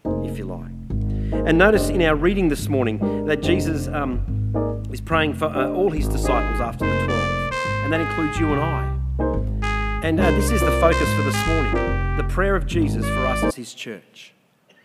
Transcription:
0.05 0.85 F1 medium
0.05 0.30 A#3 soft
0.05 0.30 D#4 soft
0.05 0.30 G#4 soft
0.05 0.31 C5 soft
0.90 1.70 G#1 medium
1.32 1.96 A#3 medium
1.32 1.96 D#4 soft
1.32 1.97 G#4 soft
1.32 1.74 C5 medium
1.74 2.55 F1 medium
1.74 1.99 D4 soft
1.74 1.99 G4 soft
1.74 2.00 C5 medium
1.74 2.00 D#5 medium
2.59 3.39 G#1 medium
3.01 3.65 G#3 soft
3.01 3.65 D4 soft
3.01 3.42 G4 soft
3.01 3.66 A#4 medium
3.43 4.08 F1 medium
3.43 4.07 D3 soft
3.43 4.07 G4 soft
3.43 4.08 C5 soft
3.43 4.08 D#5 soft
4.13 4.26 F#1 medium
4.28 5.08 G#1 medium
4.54 4.68 A#3 medium
4.54 4.68 D#4 soft
4.54 4.68 G#4 medium
4.54 4.69 D5 medium
5.11 5.92 F1 medium
5.55 5.79 D4 soft
5.55 5.79 G4 soft
5.55 5.80 C5 soft
5.55 5.80 D#5 medium
5.96 6.62 G#1 medium
6.23 6.37 D4 soft
6.23 6.37 G4 soft
6.23 6.64 G#4 medium
6.23 6.37 C5 soft
6.23 6.38 D#5 medium
6.66 6.80 E1 medium
6.80 7.47 F1 medium
6.80 7.98 A#3 soft
6.80 7.99 D#4 soft
6.80 7.99 G#4 soft
6.80 7.99 C5 medium
6.80 7.07 C5 medium
7.08 7.47 D5 medium
7.51 7.90 C5 medium
7.51 muted upright bass stroke soft
7.65 8.31 G#1 medium
7.95 8.39 G#4 medium
8.35 8.49 G1 medium
8.35 8.93 G4 medium
8.49 9.30 C2 medium
9.19 9.32 A#3 medium
9.19 9.33 D#4 soft
9.19 9.33 G#4 medium
9.19 9.33 C5 medium
9.34 10.00 G#1 medium
9.63 10.02 G#4 medium
10.04 10.17 F#1 medium
10.18 10.99 C2 medium
10.18 10.43 G#3 medium
10.18 10.43 D4 soft
10.18 10.44 G4 soft
10.18 10.44 A#4 medium
10.18 10.37 C5 medium
10.39 10.50 C5 medium
10.49 10.90 D5 loud
10.60 11.25 C4 medium
10.60 11.25 F4 medium
10.60 11.26 A#4 medium
10.60 11.26 D5 medium
10.92 11.30 C5 loud
11.03 11.43 G#1 medium
11.33 11.72 G#4 medium
11.46 11.85 G1 medium
11.72 11.86 C4 medium
11.72 11.86 F4 medium
11.72 12.28 G4 medium
11.72 11.87 A#4 medium
11.72 11.87 D5 medium
11.87 12.68 F1 medium
12.71 13.51 G#1 medium
13.03 13.51 D5 medium
13.42 13.51 A#3 medium
13.42 13.51 D#4 medium
13.42 13.51 G#4 medium
13.42 13.51 C5 medium

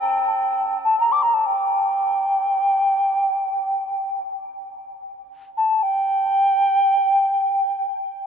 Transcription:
0.00 0.23 G4 soft
0.00 8.26 A4 soft
0.00 0.78 G5 medium
0.84 0.98 A5 medium
1.00 1.14 A#5 medium
1.12 1.24 D6 medium
1.23 1.35 A#5 medium
1.34 1.48 A5 medium
1.46 4.21 G5 medium
5.57 5.84 A5 medium
5.83 7.86 G5 medium

